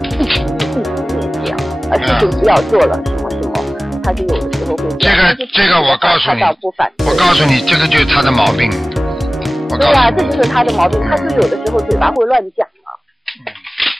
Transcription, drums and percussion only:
0.11 kick loud
0.11 closed hi-hat medium
0.23 closed hi-hat soft
0.35 kick medium
0.35 closed hi-hat medium
0.48 closed hi-hat medium
0.60 snare loud
0.60 clap loud
0.60 closed hi-hat medium
0.73 closed hi-hat medium
0.85 closed hi-hat medium
0.97 closed hi-hat soft
1.09 closed hi-hat medium
1.22 closed hi-hat medium
1.34 closed hi-hat medium
1.46 closed hi-hat medium
1.58 snare loud
1.58 closed hi-hat medium
1.71 closed hi-hat soft
1.83 closed hi-hat medium
1.95 closed hi-hat soft
2.07 kick loud
2.07 closed hi-hat medium
2.20 closed hi-hat medium
2.32 kick medium
2.32 closed hi-hat medium
2.44 closed hi-hat medium
2.57 snare loud
2.57 clap loud
2.57 closed hi-hat medium
2.69 closed hi-hat medium
2.82 closed hi-hat medium
2.94 closed hi-hat medium
3.06 kick loud
3.06 closed hi-hat medium
3.18 closed hi-hat medium
3.30 closed hi-hat medium
3.43 closed hi-hat medium
3.55 snare loud
3.55 closed hi-hat medium
3.67 closed hi-hat soft
3.80 closed hi-hat medium
3.92 closed hi-hat soft
4.04 kick loud
4.04 closed hi-hat medium
4.17 closed hi-hat medium
4.29 kick medium
4.29 closed hi-hat medium
4.41 closed hi-hat medium
4.53 snare loud
4.53 clap loud
4.53 closed hi-hat medium
4.66 closed hi-hat medium
4.78 closed hi-hat medium
4.90 closed hi-hat medium
5.03 kick loud
5.03 snare medium
6.99 kick loud
6.99 closed hi-hat medium
6.99 crash loud
7.24 closed hi-hat medium
7.36 closed hi-hat medium
7.49 snare loud
7.49 closed hi-hat medium
7.73 closed hi-hat medium
7.86 closed hi-hat soft
7.98 kick loud
7.98 closed hi-hat medium
8.22 closed hi-hat medium
8.35 closed hi-hat medium
8.47 snare loud
8.47 clap loud
8.47 closed hi-hat medium
8.72 open hi-hat medium
8.84 closed hi-hat medium
8.96 kick loud
8.96 closed hi-hat medium
9.21 kick loud
9.21 closed hi-hat medium
9.33 closed hi-hat medium
9.45 snare loud
9.45 closed hi-hat medium
9.70 closed hi-hat medium
9.82 closed hi-hat soft
9.94 kick loud
9.94 closed hi-hat medium
10.19 closed hi-hat medium
10.31 closed hi-hat medium
10.43 snare loud
10.43 clap loud
10.43 closed hi-hat medium
10.69 open hi-hat medium
10.81 closed hi-hat medium
10.93 kick loud
10.93 closed hi-hat medium
11.17 closed hi-hat medium
11.30 closed hi-hat medium
11.42 snare loud
11.42 closed hi-hat medium
11.67 closed hi-hat medium
11.79 closed hi-hat soft
11.91 kick loud
11.91 closed hi-hat medium

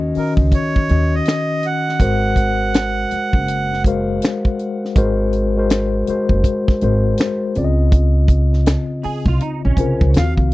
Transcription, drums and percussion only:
0.15 open hi-hat soft
0.37 kick medium
0.52 kick medium
0.52 closed hi-hat medium
0.76 kick medium
0.89 closed hi-hat medium
1.25 finger snap medium
1.25 snare medium
1.25 closed hi-hat medium
1.63 closed hi-hat medium
1.89 snare soft
2.00 kick medium
2.00 closed hi-hat medium
2.36 kick medium
2.36 closed hi-hat medium
2.74 finger snap medium
2.74 snare loud
2.74 closed hi-hat medium
3.11 closed hi-hat medium
3.33 kick medium
3.48 closed hi-hat medium
3.73 snare soft
3.84 kick medium
3.84 closed hi-hat medium
4.22 finger snap medium
4.22 snare medium
4.22 closed hi-hat medium
4.45 kick medium
4.59 closed hi-hat medium
4.85 snare soft
4.96 kick medium
4.96 closed hi-hat medium
5.33 closed hi-hat medium
5.70 finger snap medium
5.70 snare loud
5.70 closed hi-hat medium
6.07 closed hi-hat medium
6.29 kick medium
6.44 kick medium
6.44 closed hi-hat medium
6.68 kick medium
6.68 snare soft
6.81 closed hi-hat medium
7.18 finger snap medium
7.18 snare medium
7.18 closed hi-hat medium
7.55 closed hi-hat medium
7.92 kick loud
7.92 closed hi-hat medium
8.28 kick medium
8.28 closed hi-hat medium
8.53 snare soft
8.66 finger snap medium
8.66 snare loud
8.66 closed hi-hat medium
9.03 open hi-hat soft
9.26 kick medium
9.41 closed hi-hat medium
9.77 kick medium
9.77 closed hi-hat medium
10.01 kick medium
10.14 finger snap medium
10.14 snare loud
10.14 closed hi-hat medium
10.38 kick medium

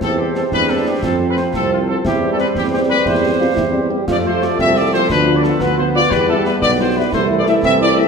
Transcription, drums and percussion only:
0.01 concert bass drum medium
0.01 snare medium
0.01 crash soft
0.35 snare medium
0.52 concert bass drum medium
0.52 snare medium
1.03 concert bass drum medium
1.03 snare medium
1.37 snare medium
1.54 concert bass drum medium
1.54 snare medium
2.05 concert bass drum medium
2.05 snare medium
2.39 snare medium
2.55 concert bass drum medium
2.55 snare medium
3.06 concert bass drum medium
3.06 snare medium
3.57 concert bass drum medium
3.57 snare medium
4.08 concert bass drum medium
4.08 snare medium
4.08 crash soft
4.42 snare medium
4.59 concert bass drum medium
4.59 snare medium
5.10 concert bass drum medium
5.10 snare medium
5.44 snare medium
5.61 concert bass drum medium
5.61 snare medium
6.11 concert bass drum medium
6.11 snare medium
6.45 snare medium
6.62 concert bass drum medium
6.62 snare medium
7.13 concert bass drum medium
7.13 snare medium
7.46 snare medium
7.63 concert bass drum medium
7.63 snare medium

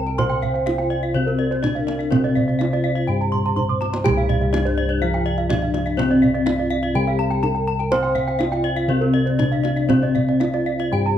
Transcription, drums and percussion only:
0.07 kendang slap soft
0.19 kendang high soft
0.19 kendang low soft
0.31 kendang slap soft
0.43 kendang low soft
0.56 kendang slap soft
0.67 kendang high soft
0.79 kendang slap soft
1.28 kendang slap soft
1.52 kendang slap soft
1.64 kendang high soft
1.64 kendang low soft
1.76 kendang slap soft
1.88 kendang high soft
2.01 kendang slap soft
2.12 kendang high soft
2.12 kendang low soft
2.25 kendang slap soft
2.37 kendang low soft
2.49 kendang slap soft
2.61 kendang high soft
2.73 kendang slap soft
2.98 kendang slap soft
3.21 kendang slap soft
3.34 kendang low soft
3.46 kendang slap soft
3.57 kendang low soft
3.70 kendang low soft
3.82 kendang high soft
3.94 kendang high soft
4.06 kendang high soft
4.06 kendang low soft
4.18 kendang slap soft
4.30 kendang low soft
4.42 kendang slap soft
4.54 kendang high soft
4.66 kendang slap soft
5.14 kendang slap soft
5.38 kendang slap soft
5.50 kendang high soft
5.50 kendang low soft
5.62 kendang slap soft
5.74 kendang high soft
5.87 kendang slap soft
5.99 kendang high soft
5.99 kendang low soft
6.11 kendang slap soft
6.23 kendang low soft
6.35 kendang slap soft
6.47 kendang high soft
7.07 kendang slap soft
7.31 kendang slap soft
7.43 kendang low soft
7.56 kendang slap soft
7.80 kendang slap soft
7.92 kendang high soft
7.92 kendang low soft
8.04 kendang slap soft
8.16 kendang low soft
8.28 kendang slap soft
8.40 kendang high soft
8.53 kendang slap soft
9.02 kendang slap soft
9.27 kendang slap soft
9.39 kendang high soft
9.39 kendang low soft
9.52 kendang slap soft
9.65 kendang high soft
9.77 kendang slap soft
9.90 kendang high soft
9.90 kendang low medium
10.02 kendang slap soft
10.16 kendang low soft
10.28 kendang slap soft
10.41 kendang high soft
10.54 kendang slap soft
10.79 kendang slap soft
11.07 kendang slap soft

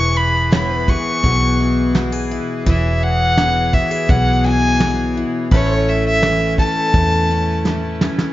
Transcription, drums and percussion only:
0.52 snare loud
0.88 kick medium
1.24 kick loud
1.95 snare loud
1.95 open hi-hat soft
2.67 kick loud
3.38 snare loud
3.73 kick medium
4.09 kick loud
4.80 snare loud
5.51 kick loud
5.51 open hi-hat medium
6.23 snare loud
6.58 kick medium
6.94 kick loud
6.94 open hi-hat medium
7.65 snare medium
8.01 snare loud
8.19 snare medium

